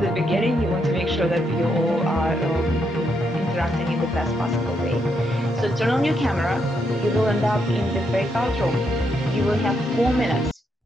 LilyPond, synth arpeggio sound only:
\new Staff \with { instrumentName = "Synth arpeggio sound" } { \clef bass \time 4/4 \key bes \dorian \tempo 4 = 114 bes,16 ees16 g16 ees16 ees,16 ees16 des16 ees,16 ees,16 ees16 ees16 bes,16 bes,16 ees16 g16 ees16 | ees,16 ees16 des16 ees,16 ees,16 ees16 ees16 bes,16 bes,16 ees16 bes,16 ees,16 ees16 ees16 ees16 ees,16 | bes,16 bes,16 bes,16 f,16 f,16 bes,16 des16 bes,16 bes,16 bes,16 aes,16 bes,16 bes,16 bes,16 bes,16 f,16 | f,16 bes,16 des16 bes,16 bes,16 bes,16 aes,16 bes,16 bes,16 bes,16 bes,16 f,16 f,16 bes,16 des16 bes,16 |
c,16 c16 bes,16 c,16 c,16 c16 c16 g,16 g,16 c16 ees16 c16 c,16 c16 bes,16 c,16 | }